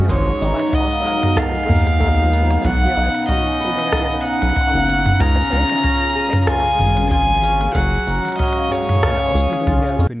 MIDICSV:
0, 0, Header, 1, 7, 480
1, 0, Start_track
1, 0, Tempo, 638298
1, 72, Time_signature, 4, 2, 24, 8
1, 7576, End_track
2, 0, Start_track
2, 0, Title_t, "Vibraphone"
2, 0, Program_c, 0, 11
2, 206, Control_c, 0, 64, 127
2, 309, Note_on_c, 0, 82, 72
2, 387, Note_off_c, 0, 82, 0
2, 553, Note_on_c, 0, 78, 86
2, 680, Note_off_c, 0, 78, 0
2, 689, Note_on_c, 0, 77, 99
2, 788, Note_off_c, 0, 77, 0
2, 1033, Note_on_c, 0, 78, 82
2, 1160, Note_off_c, 0, 78, 0
2, 1166, Note_on_c, 0, 80, 71
2, 1227, Note_off_c, 0, 80, 0
2, 1751, Note_on_c, 0, 82, 78
2, 1828, Note_off_c, 0, 82, 0
2, 1987, Note_on_c, 0, 78, 86
2, 2003, Control_c, 0, 64, 0
2, 2117, Note_off_c, 0, 78, 0
2, 2120, Note_on_c, 0, 77, 104
2, 2128, Control_c, 0, 64, 127
2, 2224, Note_off_c, 0, 77, 0
2, 2467, Note_on_c, 0, 78, 84
2, 2597, Note_off_c, 0, 78, 0
2, 2605, Note_on_c, 0, 80, 76
2, 2666, Note_off_c, 0, 80, 0
2, 3190, Note_on_c, 0, 82, 77
2, 3268, Note_off_c, 0, 82, 0
2, 3428, Note_on_c, 0, 78, 78
2, 3558, Note_off_c, 0, 78, 0
2, 3565, Note_on_c, 0, 77, 107
2, 3666, Note_off_c, 0, 77, 0
2, 3908, Note_on_c, 0, 77, 92
2, 3922, Control_c, 0, 64, 0
2, 4038, Note_off_c, 0, 77, 0
2, 4050, Note_on_c, 0, 80, 80
2, 4064, Control_c, 0, 64, 127
2, 4109, Note_off_c, 0, 80, 0
2, 4629, Note_on_c, 0, 82, 71
2, 4707, Note_off_c, 0, 82, 0
2, 4868, Note_on_c, 0, 77, 89
2, 4994, Note_off_c, 0, 77, 0
2, 5003, Note_on_c, 0, 77, 99
2, 5105, Note_off_c, 0, 77, 0
2, 5351, Note_on_c, 0, 77, 79
2, 5479, Note_off_c, 0, 77, 0
2, 5483, Note_on_c, 0, 80, 79
2, 5545, Note_off_c, 0, 80, 0
2, 5840, Control_c, 0, 64, 0
2, 5958, Control_c, 0, 64, 127
2, 6069, Note_on_c, 0, 82, 80
2, 6147, Note_off_c, 0, 82, 0
2, 6312, Note_on_c, 0, 78, 89
2, 6440, Note_off_c, 0, 78, 0
2, 6448, Note_on_c, 0, 77, 112
2, 6547, Note_off_c, 0, 77, 0
2, 6794, Note_on_c, 0, 77, 87
2, 6801, Control_c, 0, 64, 0
2, 6911, Control_c, 0, 64, 127
2, 6921, Note_off_c, 0, 77, 0
2, 6925, Note_on_c, 0, 80, 74
2, 6986, Note_off_c, 0, 80, 0
2, 7270, Note_on_c, 0, 77, 70
2, 7395, Note_off_c, 0, 77, 0
2, 7404, Note_on_c, 0, 77, 82
2, 7501, Note_off_c, 0, 77, 0
2, 7576, End_track
3, 0, Start_track
3, 0, Title_t, "Violin"
3, 0, Program_c, 1, 40
3, 76, Note_on_c, 1, 73, 87
3, 558, Note_on_c, 1, 75, 88
3, 570, Note_off_c, 1, 73, 0
3, 1041, Note_on_c, 1, 77, 107
3, 1052, Note_off_c, 1, 75, 0
3, 2000, Note_on_c, 1, 78, 104
3, 2011, Note_off_c, 1, 77, 0
3, 2470, Note_off_c, 1, 78, 0
3, 2475, Note_on_c, 1, 75, 100
3, 3163, Note_off_c, 1, 75, 0
3, 3192, Note_on_c, 1, 78, 114
3, 3911, Note_on_c, 1, 82, 122
3, 3923, Note_off_c, 1, 78, 0
3, 4821, Note_off_c, 1, 82, 0
3, 4821, Note_on_c, 1, 82, 82
3, 4869, Note_on_c, 1, 80, 122
3, 4880, Note_off_c, 1, 82, 0
3, 5341, Note_off_c, 1, 80, 0
3, 5345, Note_on_c, 1, 80, 126
3, 5798, Note_off_c, 1, 80, 0
3, 5831, Note_on_c, 1, 78, 102
3, 6281, Note_off_c, 1, 78, 0
3, 6309, Note_on_c, 1, 75, 93
3, 6551, Note_on_c, 1, 73, 101
3, 6562, Note_off_c, 1, 75, 0
3, 7512, Note_off_c, 1, 73, 0
3, 7576, End_track
4, 0, Start_track
4, 0, Title_t, "Twelve-string acoustic guitar"
4, 0, Program_c, 2, 25
4, 0, Note_on_c, 2, 61, 60
4, 0, Note_on_c, 2, 66, 69
4, 0, Note_on_c, 2, 68, 64
4, 70, Note_on_c, 2, 44, 87
4, 124, Note_off_c, 2, 66, 0
4, 125, Note_off_c, 2, 61, 0
4, 310, Note_on_c, 2, 63, 64
4, 550, Note_on_c, 2, 59, 64
4, 787, Note_off_c, 2, 68, 0
4, 790, Note_on_c, 2, 70, 70
4, 1026, Note_off_c, 2, 63, 0
4, 1029, Note_on_c, 2, 63, 64
4, 1260, Note_off_c, 2, 70, 0
4, 1269, Note_on_c, 2, 70, 67
4, 1506, Note_off_c, 2, 63, 0
4, 1509, Note_on_c, 2, 63, 64
4, 1746, Note_off_c, 2, 59, 0
4, 1749, Note_on_c, 2, 59, 65
4, 1985, Note_off_c, 2, 44, 0
4, 1988, Note_on_c, 2, 47, 84
4, 2044, Note_off_c, 2, 70, 0
4, 2228, Note_off_c, 2, 63, 0
4, 2231, Note_on_c, 2, 63, 63
4, 2466, Note_off_c, 2, 59, 0
4, 2469, Note_on_c, 2, 61, 61
4, 2710, Note_on_c, 2, 71, 71
4, 2941, Note_off_c, 2, 63, 0
4, 2950, Note_on_c, 2, 63, 70
4, 3182, Note_off_c, 2, 71, 0
4, 3191, Note_on_c, 2, 71, 66
4, 3422, Note_off_c, 2, 63, 0
4, 3431, Note_on_c, 2, 63, 66
4, 3669, Note_off_c, 2, 61, 0
4, 3672, Note_on_c, 2, 61, 63
4, 3910, Note_off_c, 2, 47, 0
4, 3911, Note_on_c, 2, 49, 90
4, 3965, Note_off_c, 2, 63, 0
4, 3965, Note_off_c, 2, 71, 0
4, 4148, Note_on_c, 2, 65, 64
4, 4387, Note_off_c, 2, 61, 0
4, 4390, Note_on_c, 2, 61, 64
4, 4629, Note_on_c, 2, 68, 74
4, 4861, Note_off_c, 2, 65, 0
4, 4870, Note_on_c, 2, 65, 74
4, 5107, Note_off_c, 2, 68, 0
4, 5110, Note_on_c, 2, 68, 71
4, 5341, Note_off_c, 2, 65, 0
4, 5350, Note_on_c, 2, 65, 68
4, 5587, Note_off_c, 2, 61, 0
4, 5590, Note_on_c, 2, 61, 66
4, 5829, Note_on_c, 2, 54, 90
4, 5831, Note_off_c, 2, 49, 0
4, 5885, Note_off_c, 2, 65, 0
4, 6070, Note_on_c, 2, 66, 63
4, 6093, Note_off_c, 2, 68, 0
4, 6307, Note_off_c, 2, 61, 0
4, 6310, Note_on_c, 2, 61, 66
4, 6549, Note_on_c, 2, 68, 73
4, 6791, Note_on_c, 2, 49, 86
4, 6844, Note_off_c, 2, 54, 0
4, 6845, Note_off_c, 2, 61, 0
4, 6845, Note_off_c, 2, 66, 0
4, 7027, Note_off_c, 2, 68, 0
4, 7030, Note_on_c, 2, 68, 67
4, 7271, Note_on_c, 2, 65, 72
4, 7513, Note_on_c, 2, 61, 68
4, 7576, Note_off_c, 2, 49, 0
4, 7576, Note_off_c, 2, 61, 0
4, 7576, Note_off_c, 2, 65, 0
4, 7576, Note_off_c, 2, 68, 0
4, 7576, End_track
5, 0, Start_track
5, 0, Title_t, "Ambient pad"
5, 0, Program_c, 3, 92
5, 0, Note_on_c, 3, 56, 82
5, 71, Note_on_c, 3, 70, 81
5, 72, Note_on_c, 3, 59, 93
5, 72, Note_on_c, 3, 63, 80
5, 1961, Note_off_c, 3, 56, 0
5, 1972, Note_off_c, 3, 70, 0
5, 1973, Note_off_c, 3, 59, 0
5, 1985, Note_on_c, 3, 61, 76
5, 1987, Note_on_c, 3, 59, 86
5, 3882, Note_off_c, 3, 63, 0
5, 3890, Note_off_c, 3, 59, 0
5, 3910, Note_on_c, 3, 68, 97
5, 3912, Note_on_c, 3, 65, 77
5, 3913, Note_on_c, 3, 49, 88
5, 5812, Note_off_c, 3, 68, 0
5, 5813, Note_off_c, 3, 49, 0
5, 5813, Note_off_c, 3, 65, 0
5, 5825, Note_on_c, 3, 56, 83
5, 5826, Note_on_c, 3, 66, 98
5, 6779, Note_off_c, 3, 56, 0
5, 6779, Note_off_c, 3, 66, 0
5, 6788, Note_on_c, 3, 68, 98
5, 6789, Note_on_c, 3, 49, 86
5, 6790, Note_on_c, 3, 65, 78
5, 7576, Note_off_c, 3, 49, 0
5, 7576, Note_off_c, 3, 61, 0
5, 7576, Note_off_c, 3, 65, 0
5, 7576, Note_off_c, 3, 68, 0
5, 7576, End_track
6, 0, Start_track
6, 0, Title_t, "Analog synth bass"
6, 0, Program_c, 4, 38
6, 68, Note_on_c, 4, 32, 96
6, 241, Note_off_c, 4, 32, 0
6, 310, Note_on_c, 4, 32, 82
6, 402, Note_off_c, 4, 32, 0
6, 1274, Note_on_c, 4, 39, 81
6, 1938, Note_off_c, 4, 39, 0
6, 1989, Note_on_c, 4, 35, 99
6, 2162, Note_off_c, 4, 35, 0
6, 2231, Note_on_c, 4, 35, 85
6, 2322, Note_off_c, 4, 35, 0
6, 3326, Note_on_c, 4, 35, 91
6, 3397, Note_off_c, 4, 35, 0
6, 3565, Note_on_c, 4, 30, 91
6, 3856, Note_off_c, 4, 30, 0
6, 3911, Note_on_c, 4, 37, 107
6, 4082, Note_off_c, 4, 37, 0
6, 4154, Note_on_c, 4, 37, 85
6, 4243, Note_off_c, 4, 37, 0
6, 5112, Note_on_c, 4, 32, 81
6, 5777, Note_off_c, 4, 32, 0
6, 5828, Note_on_c, 4, 30, 104
6, 6001, Note_off_c, 4, 30, 0
6, 6071, Note_on_c, 4, 30, 85
6, 6162, Note_off_c, 4, 30, 0
6, 7028, Note_on_c, 4, 37, 86
6, 7121, Note_off_c, 4, 37, 0
6, 7272, Note_on_c, 4, 35, 78
6, 7362, Note_off_c, 4, 35, 0
6, 7509, Note_on_c, 4, 41, 107
6, 7576, Note_off_c, 4, 41, 0
6, 7576, End_track
7, 0, Start_track
7, 0, Title_t, "Drums"
7, 22, Note_on_c, 9, 69, 25
7, 49, Note_off_c, 9, 69, 0
7, 49, Note_on_c, 9, 69, 19
7, 68, Note_on_c, 9, 36, 91
7, 70, Note_on_c, 9, 42, 41
7, 73, Note_off_c, 9, 69, 0
7, 73, Note_on_c, 9, 69, 45
7, 144, Note_off_c, 9, 36, 0
7, 145, Note_off_c, 9, 42, 0
7, 148, Note_off_c, 9, 69, 0
7, 314, Note_on_c, 9, 69, 77
7, 389, Note_off_c, 9, 69, 0
7, 446, Note_on_c, 9, 42, 51
7, 450, Note_on_c, 9, 69, 35
7, 522, Note_off_c, 9, 42, 0
7, 525, Note_off_c, 9, 69, 0
7, 548, Note_on_c, 9, 36, 99
7, 552, Note_on_c, 9, 42, 42
7, 555, Note_on_c, 9, 69, 42
7, 623, Note_off_c, 9, 36, 0
7, 627, Note_off_c, 9, 42, 0
7, 630, Note_off_c, 9, 69, 0
7, 795, Note_on_c, 9, 69, 78
7, 870, Note_off_c, 9, 69, 0
7, 926, Note_on_c, 9, 42, 53
7, 926, Note_on_c, 9, 45, 57
7, 929, Note_on_c, 9, 69, 33
7, 1001, Note_off_c, 9, 42, 0
7, 1001, Note_off_c, 9, 45, 0
7, 1004, Note_off_c, 9, 69, 0
7, 1027, Note_on_c, 9, 36, 112
7, 1031, Note_on_c, 9, 37, 74
7, 1031, Note_on_c, 9, 42, 38
7, 1034, Note_on_c, 9, 69, 43
7, 1102, Note_off_c, 9, 36, 0
7, 1106, Note_off_c, 9, 37, 0
7, 1106, Note_off_c, 9, 42, 0
7, 1109, Note_off_c, 9, 69, 0
7, 1168, Note_on_c, 9, 69, 31
7, 1244, Note_off_c, 9, 69, 0
7, 1271, Note_on_c, 9, 45, 62
7, 1346, Note_off_c, 9, 45, 0
7, 1405, Note_on_c, 9, 42, 54
7, 1408, Note_on_c, 9, 69, 35
7, 1480, Note_off_c, 9, 42, 0
7, 1483, Note_off_c, 9, 69, 0
7, 1509, Note_on_c, 9, 36, 98
7, 1510, Note_on_c, 9, 42, 44
7, 1514, Note_on_c, 9, 69, 46
7, 1584, Note_off_c, 9, 36, 0
7, 1585, Note_off_c, 9, 42, 0
7, 1589, Note_off_c, 9, 69, 0
7, 1752, Note_on_c, 9, 69, 79
7, 1828, Note_off_c, 9, 69, 0
7, 1885, Note_on_c, 9, 42, 55
7, 1888, Note_on_c, 9, 69, 37
7, 1960, Note_off_c, 9, 42, 0
7, 1963, Note_off_c, 9, 69, 0
7, 1990, Note_on_c, 9, 36, 91
7, 1990, Note_on_c, 9, 42, 44
7, 1993, Note_on_c, 9, 69, 45
7, 2065, Note_off_c, 9, 36, 0
7, 2065, Note_off_c, 9, 42, 0
7, 2069, Note_off_c, 9, 69, 0
7, 2233, Note_on_c, 9, 69, 77
7, 2308, Note_off_c, 9, 69, 0
7, 2365, Note_on_c, 9, 42, 55
7, 2368, Note_on_c, 9, 69, 32
7, 2440, Note_off_c, 9, 42, 0
7, 2443, Note_off_c, 9, 69, 0
7, 2471, Note_on_c, 9, 36, 95
7, 2472, Note_on_c, 9, 42, 42
7, 2475, Note_on_c, 9, 69, 44
7, 2546, Note_off_c, 9, 36, 0
7, 2547, Note_off_c, 9, 42, 0
7, 2550, Note_off_c, 9, 69, 0
7, 2715, Note_on_c, 9, 69, 76
7, 2790, Note_off_c, 9, 69, 0
7, 2846, Note_on_c, 9, 42, 54
7, 2850, Note_on_c, 9, 69, 32
7, 2922, Note_off_c, 9, 42, 0
7, 2925, Note_off_c, 9, 69, 0
7, 2951, Note_on_c, 9, 37, 68
7, 2951, Note_on_c, 9, 42, 44
7, 2952, Note_on_c, 9, 36, 102
7, 2955, Note_on_c, 9, 69, 41
7, 3027, Note_off_c, 9, 36, 0
7, 3027, Note_off_c, 9, 37, 0
7, 3027, Note_off_c, 9, 42, 0
7, 3030, Note_off_c, 9, 69, 0
7, 3089, Note_on_c, 9, 69, 28
7, 3164, Note_off_c, 9, 69, 0
7, 3194, Note_on_c, 9, 69, 72
7, 3269, Note_off_c, 9, 69, 0
7, 3325, Note_on_c, 9, 42, 54
7, 3328, Note_on_c, 9, 69, 34
7, 3400, Note_off_c, 9, 42, 0
7, 3403, Note_off_c, 9, 69, 0
7, 3429, Note_on_c, 9, 42, 46
7, 3432, Note_on_c, 9, 69, 43
7, 3433, Note_on_c, 9, 36, 105
7, 3504, Note_off_c, 9, 42, 0
7, 3508, Note_off_c, 9, 36, 0
7, 3508, Note_off_c, 9, 69, 0
7, 3674, Note_on_c, 9, 69, 78
7, 3749, Note_off_c, 9, 69, 0
7, 3804, Note_on_c, 9, 42, 61
7, 3804, Note_on_c, 9, 45, 82
7, 3807, Note_on_c, 9, 69, 34
7, 3879, Note_off_c, 9, 42, 0
7, 3879, Note_off_c, 9, 45, 0
7, 3882, Note_off_c, 9, 69, 0
7, 3909, Note_on_c, 9, 42, 47
7, 3911, Note_on_c, 9, 36, 96
7, 3913, Note_on_c, 9, 69, 45
7, 3984, Note_off_c, 9, 42, 0
7, 3986, Note_off_c, 9, 36, 0
7, 3988, Note_off_c, 9, 69, 0
7, 4152, Note_on_c, 9, 69, 76
7, 4227, Note_off_c, 9, 69, 0
7, 4283, Note_on_c, 9, 42, 63
7, 4286, Note_on_c, 9, 69, 35
7, 4358, Note_off_c, 9, 42, 0
7, 4362, Note_off_c, 9, 69, 0
7, 4388, Note_on_c, 9, 42, 45
7, 4392, Note_on_c, 9, 69, 43
7, 4394, Note_on_c, 9, 36, 102
7, 4464, Note_off_c, 9, 42, 0
7, 4467, Note_off_c, 9, 69, 0
7, 4469, Note_off_c, 9, 36, 0
7, 4761, Note_on_c, 9, 42, 58
7, 4761, Note_on_c, 9, 45, 69
7, 4765, Note_on_c, 9, 69, 31
7, 4837, Note_off_c, 9, 42, 0
7, 4837, Note_off_c, 9, 45, 0
7, 4840, Note_off_c, 9, 69, 0
7, 4867, Note_on_c, 9, 37, 68
7, 4867, Note_on_c, 9, 42, 44
7, 4870, Note_on_c, 9, 69, 40
7, 4871, Note_on_c, 9, 36, 108
7, 4942, Note_off_c, 9, 37, 0
7, 4942, Note_off_c, 9, 42, 0
7, 4946, Note_off_c, 9, 36, 0
7, 4946, Note_off_c, 9, 69, 0
7, 5006, Note_on_c, 9, 69, 31
7, 5081, Note_off_c, 9, 69, 0
7, 5106, Note_on_c, 9, 45, 63
7, 5109, Note_on_c, 9, 69, 68
7, 5181, Note_off_c, 9, 45, 0
7, 5184, Note_off_c, 9, 69, 0
7, 5241, Note_on_c, 9, 42, 53
7, 5245, Note_on_c, 9, 69, 30
7, 5316, Note_off_c, 9, 42, 0
7, 5320, Note_off_c, 9, 69, 0
7, 5347, Note_on_c, 9, 36, 104
7, 5347, Note_on_c, 9, 42, 48
7, 5351, Note_on_c, 9, 69, 43
7, 5422, Note_off_c, 9, 36, 0
7, 5422, Note_off_c, 9, 42, 0
7, 5426, Note_off_c, 9, 69, 0
7, 5590, Note_on_c, 9, 69, 81
7, 5665, Note_off_c, 9, 69, 0
7, 5723, Note_on_c, 9, 42, 58
7, 5726, Note_on_c, 9, 69, 31
7, 5798, Note_off_c, 9, 42, 0
7, 5801, Note_off_c, 9, 69, 0
7, 5828, Note_on_c, 9, 36, 107
7, 5829, Note_on_c, 9, 42, 48
7, 5832, Note_on_c, 9, 69, 41
7, 5903, Note_off_c, 9, 36, 0
7, 5904, Note_off_c, 9, 42, 0
7, 5907, Note_off_c, 9, 69, 0
7, 5969, Note_on_c, 9, 69, 30
7, 6044, Note_off_c, 9, 69, 0
7, 6072, Note_on_c, 9, 69, 77
7, 6147, Note_off_c, 9, 69, 0
7, 6204, Note_on_c, 9, 42, 27
7, 6207, Note_on_c, 9, 69, 33
7, 6230, Note_off_c, 9, 42, 0
7, 6230, Note_on_c, 9, 42, 34
7, 6258, Note_off_c, 9, 42, 0
7, 6258, Note_on_c, 9, 42, 36
7, 6283, Note_off_c, 9, 69, 0
7, 6285, Note_off_c, 9, 42, 0
7, 6285, Note_on_c, 9, 42, 39
7, 6311, Note_off_c, 9, 42, 0
7, 6311, Note_on_c, 9, 42, 48
7, 6314, Note_on_c, 9, 69, 43
7, 6315, Note_on_c, 9, 36, 94
7, 6346, Note_off_c, 9, 42, 0
7, 6346, Note_on_c, 9, 42, 46
7, 6378, Note_off_c, 9, 42, 0
7, 6378, Note_on_c, 9, 42, 50
7, 6389, Note_off_c, 9, 69, 0
7, 6390, Note_off_c, 9, 36, 0
7, 6412, Note_off_c, 9, 42, 0
7, 6412, Note_on_c, 9, 42, 52
7, 6449, Note_on_c, 9, 69, 30
7, 6487, Note_off_c, 9, 42, 0
7, 6524, Note_off_c, 9, 69, 0
7, 6554, Note_on_c, 9, 69, 80
7, 6629, Note_off_c, 9, 69, 0
7, 6686, Note_on_c, 9, 42, 60
7, 6686, Note_on_c, 9, 45, 65
7, 6690, Note_on_c, 9, 69, 34
7, 6762, Note_off_c, 9, 42, 0
7, 6762, Note_off_c, 9, 45, 0
7, 6765, Note_off_c, 9, 69, 0
7, 6791, Note_on_c, 9, 37, 78
7, 6791, Note_on_c, 9, 42, 47
7, 6794, Note_on_c, 9, 36, 118
7, 6794, Note_on_c, 9, 69, 44
7, 6866, Note_off_c, 9, 37, 0
7, 6866, Note_off_c, 9, 42, 0
7, 6869, Note_off_c, 9, 36, 0
7, 6869, Note_off_c, 9, 69, 0
7, 6982, Note_on_c, 9, 69, 32
7, 7035, Note_off_c, 9, 69, 0
7, 7035, Note_on_c, 9, 69, 76
7, 7110, Note_off_c, 9, 69, 0
7, 7166, Note_on_c, 9, 42, 58
7, 7169, Note_on_c, 9, 69, 33
7, 7241, Note_off_c, 9, 42, 0
7, 7244, Note_off_c, 9, 69, 0
7, 7271, Note_on_c, 9, 42, 51
7, 7273, Note_on_c, 9, 36, 107
7, 7275, Note_on_c, 9, 69, 45
7, 7347, Note_off_c, 9, 42, 0
7, 7348, Note_off_c, 9, 36, 0
7, 7350, Note_off_c, 9, 69, 0
7, 7411, Note_on_c, 9, 69, 30
7, 7486, Note_off_c, 9, 69, 0
7, 7517, Note_on_c, 9, 69, 83
7, 7576, Note_off_c, 9, 69, 0
7, 7576, End_track
0, 0, End_of_file